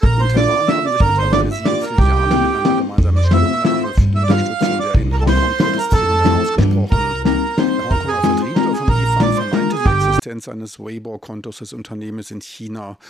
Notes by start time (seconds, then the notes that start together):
0.03 A#1 A#4, kick, ride
0.20 C5, ride
0.36 A#3 D4 F4 A4 D5, snare, ride
0.68 A#3 D4 F4 A4 E5, snare, ride
0.86 D5
1.00 G1 A#4, kick, ride
1.18 C5, ride
1.33 A#3 D4 F4 G4 D5, snare, ride
1.52 E5
1.65 A#3 D4 F4 G4 D5, snare, ride
1.83 A#4
1.98 C2 G4, kick, ride
2.16 ride
2.31 A#3 C4 E4 G4, snare, ride
2.65 A#3 C4 E4 G4, snare, ride
2.98 F2, kick, ride
3.16 D5, ride
3.24 C5
3.31 A3 C4 E4 F4 E5, snare, ride
3.64 A3 C4 E4 F4 E5, snare, ride
3.83 C5
3.97 G2, kick, ride
4.15 E5, ride
4.23 D5
4.29 G3 B3 D4 F4 F5, snare, ride
4.61 G3 B3 D4 F4 F5, snare, ride
4.80 D5
4.94 C2, kick, ride
5.12 A#4, ride
5.20 A4
5.26 G3 A#3 C4 E4 C5, snare, ride
5.60 G3 A#3 C4 E4 C5, snare, ride
5.79 A#4
5.92 F2 A4, kick, ride
6.10 ride
6.25 F3 A3 C4 E4, snare, ride
6.58 G2 F3 G3 B3 D4, snare, ride
6.91 C2 A#4, kick, ride
7.25 G3 A#3 C4 D#4 A#4, snare, ride
7.58 G3 A#3 C4 D#4 C5, snare, ride
7.90 F2 A#4, kick, ride
8.08 G#4
8.24 G#3 C4 D#4 F4, snare, ride
8.42 C5
8.55 G#3 C4 D#4 F4 A#4, snare, ride
8.74 G#4
8.87 A#1 A#4, kick, ride
9.20 G#3 A#3 D4 F4 D5, snare, ride
9.38 C5
9.53 G#3 A#3 D4 F4 A#4, snare, ride
9.71 G#4
9.86 G1 G4, kick, ride